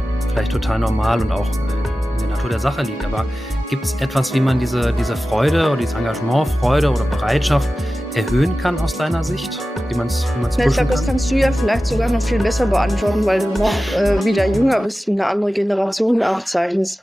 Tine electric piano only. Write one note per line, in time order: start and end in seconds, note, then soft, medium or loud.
0.00 0.97 B3 medium
0.00 0.98 F#4 medium
0.00 0.98 A4 medium
0.00 0.99 C#5 medium
0.00 1.00 D5 loud
1.01 1.64 A3 medium
1.01 1.64 E4 medium
1.01 1.64 G#4 medium
1.01 1.65 B4 medium
1.01 1.65 C#5 loud
1.67 1.80 A3 medium
1.67 1.81 E4 medium
1.67 1.81 G#4 medium
1.67 1.81 B4 medium
1.67 1.82 C#5 medium
1.84 2.30 E4 medium
1.84 2.31 G#4 medium
1.84 2.31 B4 medium
1.84 2.31 C#5 loud
2.33 3.47 E4 medium
2.33 3.48 G#4 medium
2.33 3.49 B4 medium
2.38 3.50 C#5 medium
4.30 4.44 G#3 medium
4.30 4.44 E4 medium
4.30 4.45 F#4 medium
4.30 4.45 B4 medium
4.30 4.45 D5 loud
4.47 4.93 G#3 medium
4.47 4.94 E4 medium
4.47 4.94 F#4 medium
4.47 4.95 B4 medium
4.47 4.95 D5 medium
4.96 5.43 G#3 loud
4.96 5.44 E4 medium
4.96 5.44 F#4 medium
4.96 5.45 B4 medium
4.96 5.45 E5 loud
5.46 5.59 G#3 medium
5.46 5.60 E4 medium
5.46 5.60 F#4 medium
5.46 5.61 B4 medium
5.46 5.61 D5 loud
5.62 5.92 G#3 medium
5.62 5.92 E4 medium
5.62 5.93 F#4 medium
5.62 5.93 B4 medium
5.62 5.94 D5 loud
5.95 6.43 G#3 medium
5.95 6.44 E4 medium
5.95 6.44 F#4 medium
5.95 6.45 B4 medium
5.95 6.45 D5 loud
6.94 7.08 B3 medium
6.94 7.08 F#4 medium
6.94 7.09 A4 medium
6.94 7.09 C#5 medium
6.94 7.09 D5 medium
7.10 7.57 B3 loud
7.10 7.57 F#4 medium
7.10 7.58 A4 medium
7.10 7.58 C#5 medium
7.10 7.59 D5 loud
7.59 9.54 B3 medium
7.59 9.55 F#4 medium
7.59 9.56 A4 medium
7.64 9.57 C#5 medium
7.64 9.57 D5 loud
9.58 9.71 B3 medium
9.58 9.72 F#4 medium
9.58 9.72 A4 medium
9.58 9.73 C#5 medium
9.58 9.73 D5 loud
9.75 10.21 B3 medium
9.75 10.21 F#4 medium
9.75 10.22 A4 medium
9.75 10.22 C#5 medium
9.75 10.23 D5 medium
10.22 11.52 B3 loud
10.22 11.53 F#4 medium
10.22 11.54 A4 medium
10.28 11.55 C#5 medium
10.28 11.55 D5 loud
11.57 12.19 E4 medium
11.57 12.19 G#4 medium
11.57 12.20 B4 medium
11.57 12.20 C#5 loud
12.22 12.35 A3 medium
12.22 12.36 E4 medium
12.22 12.36 G#4 medium
12.22 12.36 B4 medium
12.22 12.37 C#5 medium
12.39 12.85 E4 loud
12.39 12.85 G#4 medium
12.39 12.86 B4 medium
12.39 12.86 C#5 loud
12.87 14.02 E4 medium
12.87 14.03 G#4 medium
12.87 14.03 B4 medium
12.92 14.04 C#5 medium